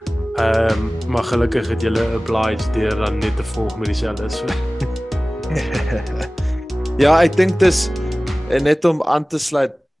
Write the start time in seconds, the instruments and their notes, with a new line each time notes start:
0.07 detuned saw bass E2, soft synth lead G#4, kick, closed hi-hat
0.38 detuned saw bass E2, closed hi-hat
0.54 closed hi-hat
0.70 detuned saw bass E2, kick, snare, closed hi-hat
1.01 detuned saw bass E2, soft synth lead F#4, closed hi-hat
1.17 closed hi-hat
1.33 detuned saw bass E2, soft synth lead E4, kick, closed hi-hat
1.64 detuned saw bass E2, soft synth lead G#4, closed hi-hat
1.80 soft synth lead A#4, closed hi-hat
1.96 detuned saw bass E2, kick, snare, closed hi-hat
2.27 detuned saw bass E2, soft synth lead B4, closed hi-hat
2.43 closed hi-hat
2.59 detuned saw bass B1, grand piano F#3 B3 D#4 F#4 D#5, soft synth lead G#4, kick, closed hi-hat
2.90 detuned saw bass B1, soft synth lead A#4, closed hi-hat
3.06 closed hi-hat
3.22 detuned saw bass B1, soft synth lead G#4, kick, snare, closed hi-hat
3.54 detuned saw bass B1, soft synth lead F#4, closed hi-hat
3.70 closed hi-hat
3.85 detuned saw bass B1, soft synth lead D#4, kick, closed hi-hat
4.17 detuned saw bass B1, soft synth lead G#4, closed hi-hat
4.33 grand piano F#3 B3 D#4 F#4 D#5, soft synth lead A#4, closed hi-hat
4.49 detuned saw bass B1, kick, snare, closed hi-hat
4.80 detuned saw bass B1, soft synth lead B4, closed hi-hat
4.96 closed hi-hat
5.12 detuned saw bass B1, grand piano F#3 B3 D#4 F#4 D#5, soft synth lead G#4, kick, closed hi-hat
5.43 detuned saw bass B1, soft synth lead A#4, closed hi-hat
5.59 closed hi-hat
5.75 detuned saw bass B1, soft synth lead G#4, kick, snare, closed hi-hat
6.06 detuned saw bass B1, soft synth lead F#4, closed hi-hat
6.22 closed hi-hat
6.38 detuned saw bass B1, soft synth lead D#4, kick, closed hi-hat
6.70 detuned saw bass B1, soft synth lead F#4, closed hi-hat
6.85 closed hi-hat
7.01 detuned saw bass G#2, grand piano F#3 B3 D#4 F#4 B4, soft synth lead G#4, kick, snare, closed hi-hat
7.33 detuned saw bass G#2, closed hi-hat
7.49 soft synth lead G#4, closed hi-hat
7.64 detuned saw bass A#1, grand piano G#3 A#3 C#4 F#4 G#4, soft synth lead F#4, kick, closed hi-hat
7.96 detuned saw bass A#1, closed hi-hat
8.12 closed hi-hat
8.27 detuned saw bass A#1, kick, snare, closed hi-hat
8.59 detuned saw bass A#1, soft synth lead D#4, closed hi-hat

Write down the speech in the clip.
Ehm um, maar gelukkig het julle obliged deur dan net te volg met dieselfde so. ja, ek dink dis net om aan te sluit